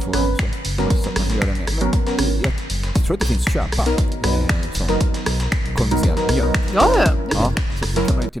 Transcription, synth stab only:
0, 0, Header, 1, 2, 480
1, 0, Start_track
1, 0, Tempo, 512821
1, 846, Time_signature, 4, 2, 24, 8
1, 7759, End_track
2, 0, Start_track
2, 0, Title_t, "Synth stab"
2, 0, Program_c, 0, 62
2, 0, Note_on_c, 0, 54, 85
2, 0, Note_on_c, 0, 59, 80
2, 0, Note_on_c, 0, 61, 79
2, 0, Note_on_c, 0, 70, 87
2, 98, Note_off_c, 0, 54, 0
2, 98, Note_off_c, 0, 59, 0
2, 99, Note_off_c, 0, 61, 0
2, 100, Note_off_c, 0, 70, 0
2, 123, Note_on_c, 0, 54, 74
2, 125, Note_on_c, 0, 59, 69
2, 126, Note_on_c, 0, 61, 65
2, 128, Note_on_c, 0, 71, 87
2, 239, Note_off_c, 0, 54, 0
2, 240, Note_off_c, 0, 59, 0
2, 241, Note_off_c, 0, 61, 0
2, 242, Note_off_c, 0, 71, 0
2, 729, Note_on_c, 0, 54, 84
2, 732, Note_on_c, 0, 59, 75
2, 735, Note_on_c, 0, 61, 74
2, 739, Note_on_c, 0, 70, 93
2, 1660, Note_off_c, 0, 54, 0
2, 1662, Note_off_c, 0, 59, 0
2, 1663, Note_off_c, 0, 61, 0
2, 1665, Note_off_c, 0, 70, 0
2, 1690, Note_on_c, 0, 54, 101
2, 1692, Note_on_c, 0, 59, 84
2, 1694, Note_on_c, 0, 61, 84
2, 1695, Note_on_c, 0, 70, 108
2, 1861, Note_off_c, 0, 54, 0
2, 1862, Note_off_c, 0, 59, 0
2, 1863, Note_off_c, 0, 61, 0
2, 1863, Note_off_c, 0, 70, 0
2, 1930, Note_on_c, 0, 54, 81
2, 1932, Note_on_c, 0, 59, 75
2, 1933, Note_on_c, 0, 61, 78
2, 1935, Note_on_c, 0, 70, 88
2, 2141, Note_off_c, 0, 54, 0
2, 2142, Note_off_c, 0, 59, 0
2, 2143, Note_off_c, 0, 61, 0
2, 2143, Note_off_c, 0, 70, 0
2, 3611, Note_on_c, 0, 54, 87
2, 3613, Note_on_c, 0, 59, 76
2, 3614, Note_on_c, 0, 63, 77
2, 3616, Note_on_c, 0, 70, 95
2, 3938, Note_off_c, 0, 54, 0
2, 3939, Note_off_c, 0, 59, 0
2, 3940, Note_off_c, 0, 63, 0
2, 3940, Note_off_c, 0, 70, 0
2, 3963, Note_on_c, 0, 54, 78
2, 3965, Note_on_c, 0, 59, 71
2, 3967, Note_on_c, 0, 63, 69
2, 3968, Note_on_c, 0, 71, 82
2, 4080, Note_off_c, 0, 54, 0
2, 4080, Note_off_c, 0, 59, 0
2, 4081, Note_off_c, 0, 63, 0
2, 4082, Note_off_c, 0, 71, 0
2, 4568, Note_on_c, 0, 54, 81
2, 4572, Note_on_c, 0, 59, 75
2, 4575, Note_on_c, 0, 63, 75
2, 4578, Note_on_c, 0, 70, 90
2, 5500, Note_off_c, 0, 54, 0
2, 5502, Note_off_c, 0, 59, 0
2, 5503, Note_off_c, 0, 63, 0
2, 5505, Note_off_c, 0, 70, 0
2, 5531, Note_on_c, 0, 54, 100
2, 5532, Note_on_c, 0, 59, 91
2, 5534, Note_on_c, 0, 63, 88
2, 5535, Note_on_c, 0, 70, 109
2, 5701, Note_off_c, 0, 54, 0
2, 5702, Note_off_c, 0, 59, 0
2, 5703, Note_off_c, 0, 63, 0
2, 5704, Note_off_c, 0, 70, 0
2, 5770, Note_on_c, 0, 54, 85
2, 5772, Note_on_c, 0, 59, 75
2, 5774, Note_on_c, 0, 63, 82
2, 5775, Note_on_c, 0, 70, 93
2, 5981, Note_off_c, 0, 54, 0
2, 5982, Note_off_c, 0, 59, 0
2, 5983, Note_off_c, 0, 63, 0
2, 5983, Note_off_c, 0, 70, 0
2, 6010, Note_on_c, 0, 54, 85
2, 6012, Note_on_c, 0, 59, 74
2, 6013, Note_on_c, 0, 63, 76
2, 6015, Note_on_c, 0, 70, 91
2, 6337, Note_off_c, 0, 54, 0
2, 6338, Note_off_c, 0, 59, 0
2, 6339, Note_off_c, 0, 63, 0
2, 6340, Note_off_c, 0, 70, 0
2, 6360, Note_on_c, 0, 54, 82
2, 6363, Note_on_c, 0, 61, 78
2, 6367, Note_on_c, 0, 64, 73
2, 6370, Note_on_c, 0, 70, 92
2, 7420, Note_off_c, 0, 54, 0
2, 7421, Note_off_c, 0, 61, 0
2, 7423, Note_off_c, 0, 64, 0
2, 7425, Note_off_c, 0, 70, 0
2, 7450, Note_on_c, 0, 54, 84
2, 7451, Note_on_c, 0, 61, 79
2, 7454, Note_on_c, 0, 64, 78
2, 7455, Note_on_c, 0, 70, 92
2, 7759, Note_off_c, 0, 54, 0
2, 7759, Note_off_c, 0, 61, 0
2, 7759, Note_off_c, 0, 64, 0
2, 7759, Note_off_c, 0, 70, 0
2, 7759, End_track
0, 0, End_of_file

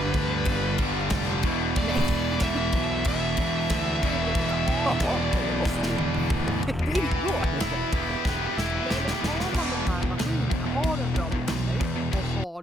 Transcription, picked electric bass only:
0, 0, Header, 1, 2, 480
1, 0, Start_track
1, 0, Key_signature, 1, "minor"
1, 0, Tempo, 648649
1, 1301, Time_signature, 4, 2, 24, 8
1, 9206, End_track
2, 0, Start_track
2, 0, Title_t, "Picked electric bass"
2, 0, Program_c, 0, 34
2, 0, Note_on_c, 0, 31, 91
2, 81, Note_off_c, 0, 31, 0
2, 107, Note_on_c, 0, 38, 95
2, 322, Note_off_c, 0, 38, 0
2, 345, Note_on_c, 0, 31, 95
2, 561, Note_off_c, 0, 31, 0
2, 589, Note_on_c, 0, 31, 100
2, 803, Note_off_c, 0, 31, 0
2, 825, Note_on_c, 0, 29, 92
2, 1041, Note_off_c, 0, 29, 0
2, 1061, Note_on_c, 0, 28, 93
2, 1278, Note_off_c, 0, 28, 0
2, 1309, Note_on_c, 0, 28, 103
2, 1522, Note_off_c, 0, 28, 0
2, 1549, Note_on_c, 0, 28, 86
2, 1762, Note_off_c, 0, 28, 0
2, 1783, Note_on_c, 0, 28, 107
2, 1999, Note_off_c, 0, 28, 0
2, 2019, Note_on_c, 0, 35, 101
2, 2236, Note_off_c, 0, 35, 0
2, 2262, Note_on_c, 0, 28, 97
2, 2478, Note_off_c, 0, 28, 0
2, 2501, Note_on_c, 0, 28, 104
2, 2717, Note_off_c, 0, 28, 0
2, 2738, Note_on_c, 0, 38, 94
2, 2955, Note_off_c, 0, 38, 0
2, 2988, Note_on_c, 0, 28, 93
2, 3201, Note_off_c, 0, 28, 0
2, 3218, Note_on_c, 0, 28, 92
2, 3435, Note_off_c, 0, 28, 0
2, 3464, Note_on_c, 0, 28, 97
2, 3678, Note_off_c, 0, 28, 0
2, 3708, Note_on_c, 0, 28, 97
2, 3920, Note_off_c, 0, 28, 0
2, 3941, Note_on_c, 0, 35, 95
2, 4156, Note_off_c, 0, 35, 0
2, 4185, Note_on_c, 0, 28, 93
2, 4398, Note_off_c, 0, 28, 0
2, 4427, Note_on_c, 0, 28, 91
2, 4639, Note_off_c, 0, 28, 0
2, 4665, Note_on_c, 0, 38, 90
2, 4878, Note_off_c, 0, 38, 0
2, 4908, Note_on_c, 0, 28, 89
2, 5120, Note_off_c, 0, 28, 0
2, 5148, Note_on_c, 0, 28, 93
2, 5300, Note_off_c, 0, 28, 0
2, 5387, Note_on_c, 0, 28, 86
2, 5539, Note_off_c, 0, 28, 0
2, 5637, Note_on_c, 0, 28, 100
2, 5786, Note_off_c, 0, 28, 0
2, 5867, Note_on_c, 0, 28, 88
2, 6019, Note_off_c, 0, 28, 0
2, 6108, Note_on_c, 0, 28, 86
2, 6260, Note_off_c, 0, 28, 0
2, 6345, Note_on_c, 0, 28, 88
2, 6498, Note_off_c, 0, 28, 0
2, 6592, Note_on_c, 0, 28, 81
2, 6743, Note_off_c, 0, 28, 0
2, 6833, Note_on_c, 0, 28, 89
2, 6984, Note_off_c, 0, 28, 0
2, 7065, Note_on_c, 0, 28, 90
2, 7258, Note_off_c, 0, 28, 0
2, 7306, Note_on_c, 0, 28, 75
2, 7498, Note_off_c, 0, 28, 0
2, 7546, Note_on_c, 0, 38, 93
2, 7739, Note_off_c, 0, 38, 0
2, 7780, Note_on_c, 0, 28, 85
2, 7975, Note_off_c, 0, 28, 0
2, 8020, Note_on_c, 0, 28, 85
2, 8411, Note_off_c, 0, 28, 0
2, 8508, Note_on_c, 0, 35, 89
2, 8701, Note_off_c, 0, 35, 0
2, 8739, Note_on_c, 0, 40, 82
2, 8936, Note_off_c, 0, 40, 0
2, 8977, Note_on_c, 0, 28, 93
2, 9175, Note_off_c, 0, 28, 0
2, 9206, End_track
0, 0, End_of_file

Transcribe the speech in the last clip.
behöver du inte göra onyttig glass Nej. i den. Nej men jag menar har Jaha, du... nej det måste du. det ingår! Nej. Nej. men har man de här maskinerna, har du en bra blender och har